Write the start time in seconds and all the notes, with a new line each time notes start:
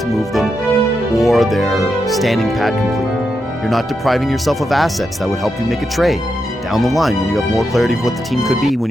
Already playing: G3 B3 G4 B4 G5 B5
0.00 E1 E2 B4
0.16 G5
0.32 D2 A3 F#4 A4 D5 A5
0.50 A5
0.60 B4
0.66 D2 E5
0.83 A5
0.94 A4
1.00 D2 G4 D5
1.16 F#4 A5
1.32 G1 G2 B3 G4 B4 D5 G5
1.50 G5
1.59 C5
1.66 G1 G2 E5
1.84 G5
1.94 B4
2.00 G1 G2 A4 D5
2.18 G4 G5
2.35 C2 C3 C4 E4 C5 E5 G5
2.52 G5
2.61 A4
2.69 A1 A2 A3 C5 E5 G5
2.86 G5
2.97 G4
3.04 B1 B2 A3 F#4 A4 B4 C5 D#5 F#5 A5
3.22 A5
3.33 D#4
3.40 E1 E2 G3 B3 D#4 G4 B4 E5 G5
3.51 E2
3.59 E2 G5
3.67 E2
3.75 E1 E2 G3 E4 B4 E5
3.79 E2 G5
3.92 E2
3.96 G5
4.00 E2
4.07 E2
4.15 E1 E2 B5
4.23 E2
4.30 E2 G5
4.38 E2
4.49 G1 G2 F3 B3 F4 B4 G5
4.67 G3 D4 G4 D5
4.78 F5
4.82 F3 F4 B4 E5
4.98 G3 D4 G4 D5
5.09 D5
5.15 F3 F4 B4 G5
5.31 G3 D4 G4 D5
5.47 C2 E3 B3 E4 B4 C5 E5
5.64 G3 C4 G4 C5
5.73 F#5
5.79 E3 E4 B4 C5 G5
5.96 G3 C4 G4 C5
6.05 A5
6.12 E3 E4 B4 C5 C6
6.28 G3 C4 G4 C5
6.43 D#2 B3 D#4 F#4 B4 B5
6.59 B3 D#4 F#4 D#5
6.68 A5
6.75 D#4 F#4 B4 G5
6.91 B3 D#4 F#4 D#5
7.00 F#5
7.06 D#4 F#4 B4 B5
7.23 B3 D#4 F#4 D#5
7.37 E1 E2 G3 B3 E4 G4 B4 G5
7.55 B3 G4 E5
7.62 A5
7.71 G3 E4 B4 B5
7.87 B3 G4 E5
7.95 C6
8.02 G3 E4 B4 B5
8.17 B3 G4 E5
8.34 A1 A2 F#3 A3 F#4 A4 C5 C6
8.49 F#3 F#4 A4
8.58 B5
8.65 A4 C5 A5